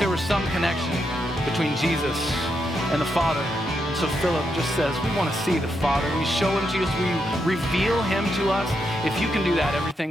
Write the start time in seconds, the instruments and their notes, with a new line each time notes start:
0.00 picked electric bass E1, distorted electric guitar E2, tonewheel organ E4 G4 B4, harmonica B5, snare, open hi-hat
0.18 harmonica A5
0.28 picked electric bass B1, distorted electric guitar B2, tonewheel organ E4 G4 B4, kick
0.33 harmonica G5
0.44 picked electric bass E1, distorted electric guitar E2, tonewheel organ E4 G4 D5, kick, open hi-hat
0.49 harmonica E5
0.62 harmonica E5
0.77 tonewheel organ E4 G4 A4
0.91 picked electric bass B1, distorted electric guitar B2, tonewheel organ E4 G4 B4, snare, open hi-hat
1.21 tonewheel organ E4 G4 B4
1.36 picked electric bass A1, distorted electric guitar A2, tonewheel organ E4 G4 A4, kick, open hi-hat
1.69 tonewheel organ E4 G4 B4
1.82 picked electric bass D2, distorted electric guitar D3, tonewheel organ E4 G4 D5, snare, open hi-hat
2.14 tonewheel organ E4 G4 B4
2.28 picked electric bass E1, distorted electric guitar E2, tonewheel organ E4 G4 D5, harmonica E4 A4, kick, open hi-hat
2.49 harmonica B4
2.59 tonewheel organ E4 G4 B4, harmonica D5
2.74 picked electric bass B1, distorted electric guitar B2, tonewheel organ E4 G4 B4, snare, open hi-hat
2.79 harmonica G4 B4 E5
3.07 tonewheel organ E4 G4 B4
3.21 picked electric bass A1, distorted electric guitar A2, tonewheel organ E4 G4 D5, kick, open hi-hat
3.39 harmonica D5
3.52 harmonica D4 G4 B4, tonewheel organ E4 G4 D5
3.65 picked electric bass D2, distorted electric guitar D3, tonewheel organ E4 G4 D5, snare
3.71 harmonica G4
3.98 tonewheel organ E4 G4 B4, snare
4.06 snare
4.11 picked electric bass E1, distorted electric guitar E2, tonewheel organ E4 G4 B4, kick, open hi-hat, splash
4.43 tonewheel organ E4 G4 D5
4.57 picked electric bass B1, distorted electric guitar B2, tonewheel organ E4 G4 B4, snare, open hi-hat
4.88 tonewheel organ E4 G4 B4
5.04 picked electric bass A1, distorted electric guitar A2, tonewheel organ E4 G4 B4, kick, open hi-hat
5.33 tonewheel organ E4 G4 B4
5.49 picked electric bass E1, distorted electric guitar E2, tonewheel organ E4 G4 A4, snare, open hi-hat
5.80 picked electric bass B1, distorted electric guitar B2, tonewheel organ E4 G4 B4, kick
5.94 picked electric bass E1, distorted electric guitar E2, tonewheel organ E4 G4 B4, harmonica A4, kick, open hi-hat
6.13 harmonica B4
6.25 tonewheel organ E4 G4 B4
6.29 harmonica D5
6.41 picked electric bass B1, distorted electric guitar B2, tonewheel organ E4 G4 B4, snare, open hi-hat
6.45 harmonica E5
6.72 tonewheel organ E4 G4 B4
6.87 picked electric bass A1, distorted electric guitar A2, tonewheel organ E4 G4 A4, kick, open hi-hat
7.04 harmonica D5
7.19 tonewheel organ E4 G4 B4, harmonica B4
7.32 picked electric bass E1, distorted electric guitar E2, harmonica E4, tonewheel organ E4 G4 D5, snare, open hi-hat
7.63 picked electric bass B1, distorted electric guitar B2, tonewheel organ E4 G4 B4, kick
7.76 picked electric bass E1, distorted electric guitar E2, tonewheel organ E4 G4 B4, kick, open hi-hat
8.08 tonewheel organ E4 G4 B4
8.23 picked electric bass B1, distorted electric guitar B2, tonewheel organ E4 G4 A4, snare, open hi-hat
8.53 tonewheel organ E4 G4 B4
8.67 picked electric bass A1, distorted electric guitar A2, tonewheel organ E4 G4 B4, kick, open hi-hat
8.97 tonewheel organ E4 G4 B4
9.13 picked electric bass D2, distorted electric guitar D3, tonewheel organ E4 G4 B4, snare, open hi-hat
9.43 tonewheel organ E4 G4 B4
9.60 picked electric bass E1, distorted electric guitar E2, tonewheel organ E4 G4 B4, harmonica D6, kick, open hi-hat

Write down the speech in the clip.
there was some connection between Jesus and the Father And so Philip just says, We want to see the Father. We show him to us, we reveal him to us. If you can do that, everything